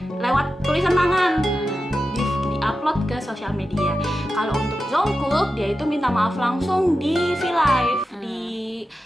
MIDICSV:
0, 0, Header, 1, 4, 480
1, 0, Start_track
1, 0, Key_signature, 3, "minor"
1, 0, Tempo, 522648
1, 1279, Time_signature, 6, 3, 24, 8
1, 7382, End_track
2, 0, Start_track
2, 0, Title_t, "Mandolin"
2, 0, Program_c, 0, 25
2, 591, Note_on_c, 0, 73, 85
2, 809, Note_off_c, 0, 73, 0
2, 831, Note_on_c, 0, 69, 87
2, 1062, Note_off_c, 0, 69, 0
2, 1078, Note_on_c, 0, 66, 84
2, 1280, Note_off_c, 0, 66, 0
2, 1318, Note_on_c, 0, 68, 90
2, 1531, Note_off_c, 0, 68, 0
2, 1537, Note_on_c, 0, 69, 75
2, 1750, Note_off_c, 0, 69, 0
2, 1771, Note_on_c, 0, 71, 89
2, 2003, Note_off_c, 0, 71, 0
2, 2006, Note_on_c, 0, 73, 72
2, 2680, Note_off_c, 0, 73, 0
2, 3464, Note_on_c, 0, 74, 74
2, 3678, Note_off_c, 0, 74, 0
2, 3711, Note_on_c, 0, 71, 85
2, 3913, Note_off_c, 0, 71, 0
2, 3944, Note_on_c, 0, 68, 71
2, 4148, Note_off_c, 0, 68, 0
2, 4171, Note_on_c, 0, 69, 91
2, 4394, Note_off_c, 0, 69, 0
2, 4409, Note_on_c, 0, 71, 76
2, 4625, Note_off_c, 0, 71, 0
2, 4650, Note_on_c, 0, 73, 77
2, 4864, Note_off_c, 0, 73, 0
2, 4876, Note_on_c, 0, 77, 72
2, 5563, Note_off_c, 0, 77, 0
2, 6572, Note_on_c, 0, 77, 90
2, 6789, Note_off_c, 0, 77, 0
2, 6805, Note_on_c, 0, 78, 81
2, 6868, Note_off_c, 0, 78, 0
2, 7046, Note_on_c, 0, 74, 95
2, 7382, Note_off_c, 0, 74, 0
2, 7382, End_track
3, 0, Start_track
3, 0, Title_t, "Nylon-string guitar"
3, 0, Program_c, 1, 24
3, 0, Note_on_c, 1, 54, 59
3, 85, Note_on_c, 1, 66, 43
3, 89, Note_on_c, 1, 69, 41
3, 90, Note_on_c, 1, 73, 50
3, 308, Note_off_c, 1, 66, 0
3, 312, Note_off_c, 1, 54, 0
3, 314, Note_off_c, 1, 69, 0
3, 317, Note_off_c, 1, 73, 0
3, 320, Note_on_c, 1, 66, 41
3, 325, Note_on_c, 1, 69, 38
3, 329, Note_on_c, 1, 73, 46
3, 563, Note_on_c, 1, 49, 55
3, 710, Note_off_c, 1, 66, 0
3, 713, Note_off_c, 1, 69, 0
3, 715, Note_off_c, 1, 73, 0
3, 807, Note_on_c, 1, 66, 42
3, 816, Note_on_c, 1, 69, 36
3, 820, Note_on_c, 1, 73, 37
3, 1025, Note_off_c, 1, 66, 0
3, 1031, Note_off_c, 1, 69, 0
3, 1032, Note_off_c, 1, 49, 0
3, 1035, Note_off_c, 1, 73, 0
3, 1036, Note_on_c, 1, 66, 44
3, 1042, Note_on_c, 1, 69, 45
3, 1047, Note_on_c, 1, 73, 42
3, 1227, Note_off_c, 1, 66, 0
3, 1230, Note_off_c, 1, 69, 0
3, 1233, Note_off_c, 1, 73, 0
3, 1276, Note_on_c, 1, 49, 67
3, 1516, Note_on_c, 1, 61, 46
3, 1520, Note_on_c, 1, 65, 39
3, 1525, Note_on_c, 1, 68, 49
3, 1745, Note_off_c, 1, 61, 0
3, 1746, Note_off_c, 1, 49, 0
3, 1747, Note_off_c, 1, 65, 0
3, 1755, Note_on_c, 1, 61, 39
3, 1756, Note_off_c, 1, 68, 0
3, 1760, Note_on_c, 1, 65, 40
3, 1767, Note_on_c, 1, 68, 45
3, 1987, Note_on_c, 1, 56, 69
3, 2144, Note_off_c, 1, 61, 0
3, 2145, Note_off_c, 1, 65, 0
3, 2151, Note_off_c, 1, 68, 0
3, 2241, Note_on_c, 1, 61, 37
3, 2246, Note_on_c, 1, 65, 39
3, 2249, Note_on_c, 1, 68, 43
3, 2458, Note_off_c, 1, 65, 0
3, 2459, Note_off_c, 1, 56, 0
3, 2459, Note_off_c, 1, 61, 0
3, 2459, Note_off_c, 1, 68, 0
3, 2467, Note_on_c, 1, 61, 42
3, 2471, Note_on_c, 1, 65, 40
3, 2477, Note_on_c, 1, 68, 52
3, 2659, Note_off_c, 1, 61, 0
3, 2659, Note_off_c, 1, 65, 0
3, 2660, Note_off_c, 1, 68, 0
3, 2714, Note_on_c, 1, 56, 65
3, 2945, Note_on_c, 1, 62, 41
3, 2952, Note_on_c, 1, 68, 46
3, 2956, Note_on_c, 1, 71, 48
3, 3178, Note_off_c, 1, 62, 0
3, 3180, Note_off_c, 1, 56, 0
3, 3180, Note_off_c, 1, 68, 0
3, 3185, Note_off_c, 1, 71, 0
3, 3187, Note_on_c, 1, 62, 41
3, 3194, Note_on_c, 1, 68, 41
3, 3196, Note_on_c, 1, 71, 49
3, 3421, Note_on_c, 1, 56, 67
3, 3576, Note_off_c, 1, 62, 0
3, 3578, Note_off_c, 1, 68, 0
3, 3581, Note_off_c, 1, 71, 0
3, 3667, Note_on_c, 1, 62, 37
3, 3668, Note_on_c, 1, 68, 33
3, 3672, Note_on_c, 1, 71, 44
3, 3891, Note_off_c, 1, 62, 0
3, 3891, Note_off_c, 1, 68, 0
3, 3893, Note_off_c, 1, 56, 0
3, 3894, Note_off_c, 1, 71, 0
3, 3900, Note_on_c, 1, 62, 44
3, 3903, Note_on_c, 1, 68, 39
3, 3908, Note_on_c, 1, 71, 55
3, 4094, Note_off_c, 1, 62, 0
3, 4094, Note_off_c, 1, 68, 0
3, 4096, Note_off_c, 1, 71, 0
3, 4137, Note_on_c, 1, 49, 57
3, 4388, Note_on_c, 1, 61, 41
3, 4392, Note_on_c, 1, 65, 37
3, 4395, Note_on_c, 1, 68, 45
3, 4616, Note_off_c, 1, 49, 0
3, 4618, Note_off_c, 1, 61, 0
3, 4622, Note_off_c, 1, 65, 0
3, 4628, Note_on_c, 1, 61, 38
3, 4632, Note_off_c, 1, 68, 0
3, 4634, Note_on_c, 1, 65, 33
3, 4643, Note_on_c, 1, 68, 44
3, 4871, Note_on_c, 1, 56, 50
3, 5024, Note_off_c, 1, 61, 0
3, 5026, Note_off_c, 1, 65, 0
3, 5032, Note_off_c, 1, 68, 0
3, 5121, Note_on_c, 1, 61, 32
3, 5123, Note_on_c, 1, 65, 34
3, 5127, Note_on_c, 1, 68, 42
3, 5347, Note_off_c, 1, 56, 0
3, 5351, Note_off_c, 1, 61, 0
3, 5353, Note_off_c, 1, 65, 0
3, 5357, Note_off_c, 1, 68, 0
3, 5361, Note_on_c, 1, 61, 46
3, 5365, Note_on_c, 1, 65, 40
3, 5368, Note_on_c, 1, 68, 48
3, 5551, Note_off_c, 1, 61, 0
3, 5553, Note_off_c, 1, 65, 0
3, 5554, Note_off_c, 1, 68, 0
3, 5596, Note_on_c, 1, 54, 63
3, 5829, Note_on_c, 1, 61, 45
3, 5833, Note_on_c, 1, 66, 42
3, 5837, Note_on_c, 1, 69, 47
3, 6062, Note_off_c, 1, 61, 0
3, 6067, Note_off_c, 1, 66, 0
3, 6069, Note_off_c, 1, 54, 0
3, 6073, Note_off_c, 1, 69, 0
3, 6073, Note_on_c, 1, 61, 37
3, 6078, Note_on_c, 1, 66, 41
3, 6084, Note_on_c, 1, 69, 42
3, 6311, Note_on_c, 1, 49, 58
3, 6465, Note_off_c, 1, 61, 0
3, 6468, Note_off_c, 1, 66, 0
3, 6472, Note_off_c, 1, 69, 0
3, 6561, Note_on_c, 1, 61, 34
3, 6566, Note_on_c, 1, 66, 32
3, 6571, Note_on_c, 1, 69, 38
3, 6773, Note_off_c, 1, 61, 0
3, 6778, Note_off_c, 1, 66, 0
3, 6784, Note_on_c, 1, 61, 43
3, 6785, Note_off_c, 1, 49, 0
3, 6788, Note_off_c, 1, 69, 0
3, 6789, Note_on_c, 1, 66, 42
3, 6799, Note_on_c, 1, 69, 50
3, 6979, Note_off_c, 1, 61, 0
3, 6983, Note_off_c, 1, 66, 0
3, 6989, Note_off_c, 1, 69, 0
3, 7028, Note_on_c, 1, 59, 57
3, 7282, Note_off_c, 1, 59, 0
3, 7282, Note_on_c, 1, 66, 49
3, 7285, Note_on_c, 1, 71, 43
3, 7289, Note_on_c, 1, 74, 51
3, 7382, Note_off_c, 1, 66, 0
3, 7382, Note_off_c, 1, 71, 0
3, 7382, Note_off_c, 1, 74, 0
3, 7382, End_track
4, 0, Start_track
4, 0, Title_t, "Fretless electric bass"
4, 0, Program_c, 2, 35
4, 311, Note_on_c, 2, 30, 81
4, 469, Note_off_c, 2, 30, 0
4, 549, Note_on_c, 2, 30, 79
4, 1020, Note_off_c, 2, 30, 0
4, 1264, Note_on_c, 2, 37, 98
4, 1431, Note_off_c, 2, 37, 0
4, 1752, Note_on_c, 2, 37, 81
4, 1907, Note_off_c, 2, 37, 0
4, 1989, Note_on_c, 2, 37, 86
4, 2456, Note_off_c, 2, 37, 0
4, 2711, Note_on_c, 2, 32, 108
4, 2873, Note_off_c, 2, 32, 0
4, 3197, Note_on_c, 2, 32, 78
4, 3347, Note_off_c, 2, 32, 0
4, 3424, Note_on_c, 2, 32, 83
4, 3893, Note_off_c, 2, 32, 0
4, 4147, Note_on_c, 2, 37, 93
4, 4311, Note_off_c, 2, 37, 0
4, 4638, Note_on_c, 2, 37, 73
4, 4792, Note_off_c, 2, 37, 0
4, 4874, Note_on_c, 2, 37, 73
4, 5346, Note_off_c, 2, 37, 0
4, 5586, Note_on_c, 2, 42, 100
4, 5753, Note_off_c, 2, 42, 0
4, 6074, Note_on_c, 2, 42, 78
4, 6230, Note_off_c, 2, 42, 0
4, 6304, Note_on_c, 2, 42, 77
4, 6776, Note_off_c, 2, 42, 0
4, 7026, Note_on_c, 2, 35, 92
4, 7192, Note_off_c, 2, 35, 0
4, 7382, End_track
0, 0, End_of_file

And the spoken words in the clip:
lewat tulisan tangan Mhm. di di upload ke sosial media kalau untuk Jungkook dia itu minta maaf langsung di V Live di